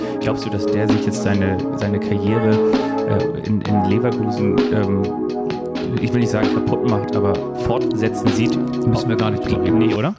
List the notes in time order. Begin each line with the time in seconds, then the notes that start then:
Already playing: B1 A3 C#4 D#4 G#4
0.21 A2, closed hi-hat
0.42 closed hi-hat
0.67 G#2, closed hi-hat
0.89 snare, closed hi-hat
1.13 B2, closed hi-hat
1.34 closed hi-hat
1.59 closed hi-hat
1.81 muted fretless electric bass stroke, kick, closed hi-hat
2.06 F#2, closed hi-hat
2.26 B1 A3 C#4 D#4 A4, kick
2.52 A1, snare, closed hi-hat
2.73 snare, closed hi-hat
2.98 closed hi-hat
3.20 E2, closed hi-hat
3.45 closed hi-hat
3.64 E2 B3 D#4 F#4 G#4, kick, closed hi-hat
3.91 B1, closed hi-hat
4.12 closed hi-hat
4.37 C#3, closed hi-hat
4.58 snare, closed hi-hat
4.83 E1, closed hi-hat
5.04 closed hi-hat
5.29 closed hi-hat
5.50 E1, kick, closed hi-hat
5.75 snare, closed hi-hat
5.97 kick
6.21 B1, closed hi-hat
6.42 B3 D#4 F#4 G#4, snare, closed hi-hat
6.67 E1, closed hi-hat
6.88 B3 D#4 F#4 G#4, kick, closed hi-hat
7.13 closed hi-hat
7.33 C#2 E3 B3 D#4 E4 F#4 D#5, kick, closed hi-hat
7.60 B2, closed hi-hat
7.81 closed hi-hat
8.06 G#2, closed hi-hat
8.27 snare, closed hi-hat
8.52 C#3, closed hi-hat
8.73 closed hi-hat
8.99 closed hi-hat
9.19 muted fretless electric bass stroke, kick, closed hi-hat
9.44 G#2, closed hi-hat
9.64 C#2 B3 D#4 E4 G#4, kick
9.90 B1, snare, closed hi-hat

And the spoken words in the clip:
Glaubst du, dass der sich jetzt seine, seine Karriere äh, in, in Leverkusen ähm, ich will nicht sagen kaputt macht, aber fortsetzen sieht. Müssen wir gar nicht drüber reden. Nee, oder?